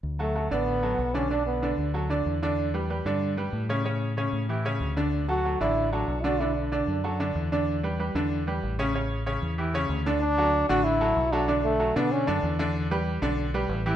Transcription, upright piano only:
\new Staff \with { instrumentName = "Upright piano" } { \time 4/4 \key d \major \tempo 4 = 188 r8 <fis fis' a'>8 <fis fis' a'>8 <d d' d''>4 <fis fis' a'>4 <d d' d''>8 | <d d' d''>4 <d d' d''>4 <fis fis' a'>8 <d d' d''>4 <d d' d''>8~ | <d d' d''>8 <g g' b'>8 <g g' b'>8 <d d' d''>4 <g g' b'>4 <cis cis' cis''>8 | <cis cis' cis''>4 <cis cis' cis''>4 <e e' g'>8 <cis cis' cis''>4 <d d' d''>8~ |
<d d' d''>8 <fis fis' a'>8 <fis fis' a'>8 <d d' d''>4 <fis fis' a'>4 <d d' d''>8 | <d d' d''>4 <d d' d''>4 <fis fis' a'>8 <d d' d''>4 <d d' d''>8~ | <d d' d''>8 <g g' b'>8 <g g' b'>8 <d d' d''>4 <g g' b'>4 <cis cis' cis''>8 | <cis cis' cis''>4 <cis cis' cis''>4 <e e' g'>8 <cis cis' cis''>4 <d d' d''>8 |
r8 <fis fis' a'>4 <d d' d''>4 <fis fis' a'>4 <fis fis' a'>8 | <d d' d''>4 <fis fis' a'>8 <d d' d''>4 <d d' d''>4 <d d' d''>8~ | <d d' d''>8 <g g' b'>4 <d d' d''>4 <g g' b'>4 <e e' g'>8 | }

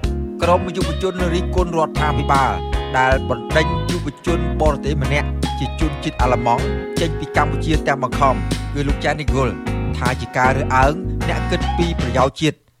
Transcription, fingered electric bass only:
\new Staff \with { instrumentName = "Fingered electric bass" } { \clef bass \time 4/4 \key aes \mixolydian \tempo 4 = 78 des,16 r16 f,16 r16 des,16 r16 des,8 r8 des,4. | f,16 r16 des,16 aes,,8 r16 ces,8 r16 des,16 des,4~ des,16 bes,,16 | aes,,16 r16 c,16 r16 aes,,16 r16 aes,,8 r8 aes,,4. | c,16 r16 aes,,16 ees,8 r16 ges,,8 r16 aes,,16 bes,,8 c,8 ees,8 | }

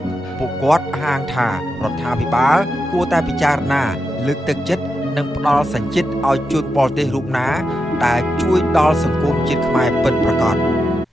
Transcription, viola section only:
\new Staff \with { instrumentName = "Viola section" } { \time 4/4 \key e \major \tempo 4 = 66 << { ais'2 gis'2 | a2. gis'4 | gis2 cis'8 b8 b4 | } \\ { cis'1~ | cis'2 e'2 | e8 fis8 gis8 gis2~ gis8 | } >> }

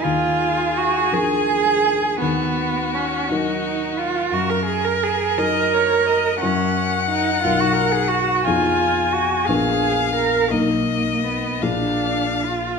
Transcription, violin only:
\new Staff \with { instrumentName = "Violin" } { \time 6/8 \key ees \minor \tempo 4. = 57 aes'2. | ges'2. | bes'4. ees''8 des''8 ees''8 | ges''2. |
aes''4. f''4. | dis''4. f''4. | }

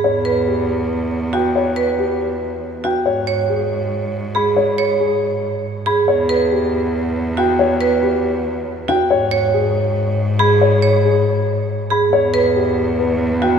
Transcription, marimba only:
\new Staff \with { instrumentName = "Marimba" } { \time 7/8 \key e \lydian \tempo 4 = 139 r8 b'8 r2 fis'8 | r8 b'8 r2 fis'8 | r8 cis''8 r2 gis'8 | r8 cis''8 r2 gis'8 |
r8 b'8 r2 fis'8 | r8 b'8 r2 fis'8 | r8 cis''8 r2 gis'8 | r8 cis''8 r2 gis'8 |
r8 b'8 r2 fis'8 | }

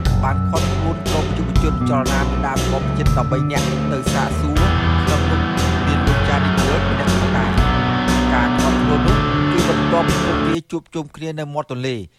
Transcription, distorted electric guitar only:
\new Staff \with { instrumentName = "Distorted electric guitar" } { \clef bass \time 3/4 \key b \minor \tempo 4 = 120 r2. | r2. | r2. | <e g b e'>2. |
<fis, cis fis a cis'>2. | <b, fis b d'>2. | <d fis a d'>2. | }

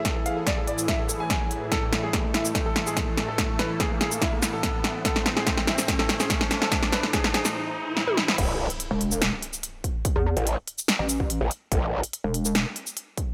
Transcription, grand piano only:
\new Staff \with { instrumentName = "Grand piano" } { \time 4/4 \key a \minor \tempo 4 = 144 a'16 a'16 f''16 a'16 d''16 a'16 d''16 a'16 e''16 a'16 a'16 gis''4 r16 | a'16 a16 a16 gis'16 a16 a16 e'16 a16 a16 a'16 a16 gis'16 a16 a16 a16 a'16 | a16 a16 b'16 a16 gis'16 a16 gis'16 a16 e'16 a16 a16 a'4 r16 | a'16 a16 a16 gis'16 a16 a16 e'16 a16 a16 a'16 a16 gis'16 a16 a16 a16 a'16 |
a16 a16 b'16 a16 gis'16 a16 gis'16 a16 r2 | r1 | r1 | r1 | }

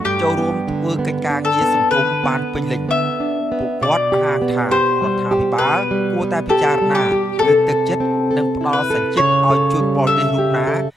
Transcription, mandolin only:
\new Staff \with { instrumentName = "Mandolin" } { \time 4/4 \key g \major \tempo 4 = 67 g'4. a'8 b'4 e''4 | d''4 c''4 b'4 a'8 g'8 | a'4. b'8 cis''4 e''4 | }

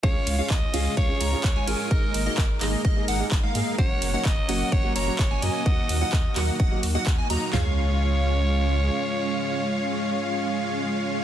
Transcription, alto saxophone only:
\new Staff \with { instrumentName = "Alto saxophone" } { \time 4/4 \key des \major \tempo 4 = 128 des''4 ees''4 des''4. bes'8~ | bes'4. r2 r8 | des''4 ees''4 des''8 des''4 ees''8~ | ees''2~ ees''8 r4. |
des''1~ | des''1 | }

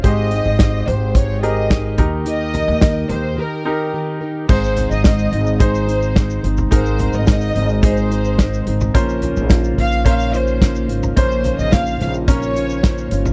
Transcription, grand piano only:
\new Staff \with { instrumentName = "Grand piano" } { \time 4/4 \key aes \major \tempo 4 = 108 <aes, g' aes' c''>4. r4 <g' aes' bes'>4 <ees ees' g' bes'>8~ | <ees ees' g' bes'>4 r4. <ees' g' bes'>4 r8 | <aes, ees' aes' c''>4. r8 <ees' aes' c''>4. r8 | <aes, ees' aes' bes'>4. r8 <ees' aes' ees''>4. r8 |
<bes, des' bes' c''>4. r8 <des' bes' c''>4. r8 | <bes, des' bes' c''>4. r8 <des' bes' des''>4. r8 | }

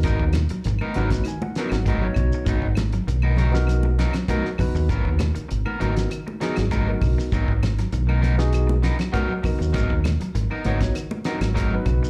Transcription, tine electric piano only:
\new Staff \with { instrumentName = "Tine electric piano" } { \time 4/4 \key gis \minor \tempo 4 = 99 << { r4. ais''8 gis''16 fis''16 fis''8 dis''16 cis''16 cis''8 | r1 | r1 | r1 |
r1 | } \\ { <b dis' fis' ais'>8 r4 <b dis' fis' b'>8 r8 <b dis' fis' ais'>16 r8 <b dis' fis'>8.~ | <b dis' fis'>16 r4. <b dis' fis' ais'>8 r8. <b dis' fis' ais'>16 r16 <b dis' fis' b'>8~ | <b dis' fis' b'>8 r4 <b dis' fis' ais'>8 r8 <b dis' fis' gis'>16 r8 <b dis' fis' ais'>8.~ | <b dis' fis' ais'>16 r4. <b dis' fis' gis'>8 r8. <b dis' fis' ais'>16 r16 <b dis' fis' ais'>8~ |
<b dis' fis' ais'>8 r4 <b dis' fis' cis''>8 r8 <b dis' fis' ais'>16 r8 <b dis' fis' b'>8. | } >> }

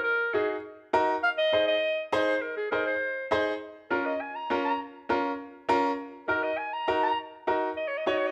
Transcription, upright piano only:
\new Staff \with { instrumentName = "Upright piano" } { \time 4/4 \key bes \minor \tempo 4 = 202 r4 <ees' ges' aes'>8 r4. <ees' ges' bes'>8 r8 | r4 <ees' aes' c''>8 r4. <ees' aes' c''>8 r8 | r4 <ees' aes' c''>8 r4. <ees' aes' c''>8 r8 | r4 <des' f' bes'>8 r4. <des' f' bes'>8 r8 |
r4 <des' f' bes'>8 r4. <des' f' bes'>8 r8 | r4 <ees' ges' bes'>8 r4. <ees' ges' bes'>8 r8 | r4 <ees' ges' bes'>8 r4. <ees' ges' des''>8 r8 | }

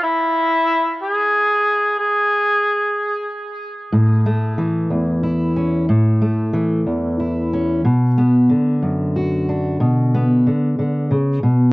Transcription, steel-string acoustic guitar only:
\new Staff \with { instrumentName = "Steel-string acoustic guitar" } { \clef bass \time 6/8 \key a \major \tempo 4. = 61 << { r2. | r2. | r8 a4. e'8 cis'8 | r8 a4. e'8 cis'8 |
r8 b4. fis'8 d'8 | r8 b2~ b8 | } \\ { r2. | r2. | a,4 e8 e,4. | a,4 e8 e,4. |
b,4 d8 fis,4. | b,4 d8 d8 cis8 b,8 | } >> }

